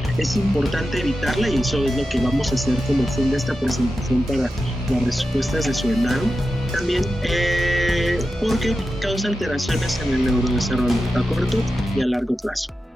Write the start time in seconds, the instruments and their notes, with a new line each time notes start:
0.04 fingered electric bass B0, distorted electric guitar B1, kick, crash
0.35 crash
0.66 fingered electric bass F#1, distorted electric guitar F#2, lead electric guitar B4, kick, crash
0.96 crash
1.26 fingered electric bass B0, distorted electric guitar B1, lead electric guitar D5, snare, crash
1.56 fingered electric bass C1, distorted electric guitar C2, kick, crash
1.86 fingered electric bass B0, distorted electric guitar B1, lead electric guitar E5, crash
2.17 fingered electric bass G1, distorted electric guitar G2, kick, snare, crash
2.47 fingered electric bass C1, distorted electric guitar C2, lead electric guitar D5, kick, crash
2.78 crash
3.08 fingered electric bass F1, distorted electric guitar F2, kick, crash
3.37 fingered electric bass B0, distorted electric guitar B1, crash
3.67 fingered electric bass E1, distorted electric guitar E2, snare, crash
3.98 fingered electric bass F1, distorted electric guitar F2, kick, crash
4.27 fingered electric bass B0, distorted electric guitar B1, crash
4.58 fingered electric bass B0, distorted electric guitar B1, kick, snare, crash
4.88 fingered electric bass B0, distorted electric guitar B1, kick, crash
5.18 lead electric guitar D5, crash
5.48 fingered electric bass F#1, distorted electric guitar F#2, kick, crash
5.80 crash
6.08 fingered electric bass B0, distorted electric guitar B1, lead electric guitar B4, snare, crash
6.39 fingered electric bass C1, distorted electric guitar C2, kick, crash
6.68 fingered electric bass B0, distorted electric guitar B1, lead electric guitar B4, crash
6.98 fingered electric bass G1, distorted electric guitar G2, kick, crash
7.28 fingered electric bass C1, distorted electric guitar C2, lead electric guitar A4, kick, crash
7.59 crash
7.88 fingered electric bass F1, distorted electric guitar F2, kick, crash
8.18 fingered electric bass B0, distorted electric guitar B1, lead electric guitar B4, crash
8.49 fingered electric bass D1, distorted electric guitar D2, snare, crash
8.78 fingered electric bass F#1, distorted electric guitar F#2, lead electric guitar A4, kick, crash
9.09 distorted electric guitar B1
9.39 distorted electric guitar F#2
9.69 fingered electric bass B0, distorted electric guitar B1, kick, crash
9.86 snare
10.28 fingered electric bass C1, distorted electric guitar C2, kick, crash
10.58 fingered electric bass G1, distorted electric guitar G2, kick
10.88 fingered electric bass B0, distorted electric guitar B1, snare, crash
11.49 crash
11.79 fingered electric bass G1, distorted electric guitar G2, kick